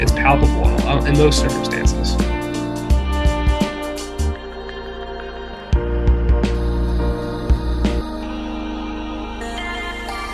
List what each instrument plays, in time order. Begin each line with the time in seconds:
Already playing: tonewheel organ F5
0.05 sub bass A#1, grand piano A#2 F3 A3 D4, tonewheel organ A3 D5 A#5, violin section D4 D5, kick, closed hi-hat, shaker
0.30 shaker
0.43 kick, closed hi-hat, shaker
0.64 grand piano A#2 F3 A3 D4, violin section C4 C5, kick, closed hi-hat, shaker
0.78 snare, closed hi-hat, shaker
1.00 closed hi-hat, shaker
1.14 closed hi-hat, shaker
1.36 grand piano A#2 F3 A3 D4, closed hi-hat, shaker
1.49 closed hi-hat, shaker
1.71 closed hi-hat, shaker
1.85 sub bass A#1, kick, closed hi-hat
2.06 closed hi-hat, shaker
2.18 grand piano A#2 F3 A3 D4, violin section D4 D5, snare, closed hi-hat, shaker
2.41 closed hi-hat, shaker
2.54 grand piano A#2 F3 A3 D4, closed hi-hat
2.76 closed hi-hat, shaker
2.89 sub bass C2, violin section D4 D5, tonewheel organ G4 C5, kick, closed hi-hat, shaker
3.12 closed hi-hat, shaker
3.25 sub bass A#1, kick, closed hi-hat, shaker
3.47 kick, closed hi-hat, shaker
3.60 snare, closed hi-hat, shaker
3.83 closed hi-hat, shaker
3.96 closed hi-hat, shaker
4.19 sub bass D2, closed hi-hat, shaker
5.73 sub bass A#1, grand piano A#2 F3 D4 A#4, kick
6.07 kick
6.29 grand piano A#2 F3 D4 A#4, kick
6.43 snare
6.99 grand piano A#2 F3 D4 A#4
7.50 sub bass A#1, kick
7.85 grand piano A#2 F3 D4 A#4, snare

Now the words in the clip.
It's palpable in, in those circumstances.